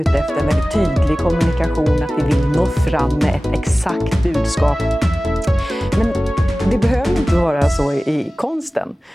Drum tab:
CC |----------------|----------------|----------------|----------------|
HH |xxxxxxxxxxxxxxxx|xxxxxxxxxxxxxxxx|xxxxxxxxxxxxxxxx|xxxxxxxxxxxxxxxx|
SD |----o-------o---|----o-------o---|----o-------o---|----o---ooo-o-oo|
BD |o---o---o---o---|o---o---o---o---|o---o---o---o---|o---o---o---o---|

CC |---x------------|
HH |----------------|
SD |o---------------|
BD |o--o------------|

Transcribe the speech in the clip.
ute efter en väldigt tydlig kommunikation, att vi vill nå fram med ett exakt budskap. Men det behöver ju inte vara så i konsten.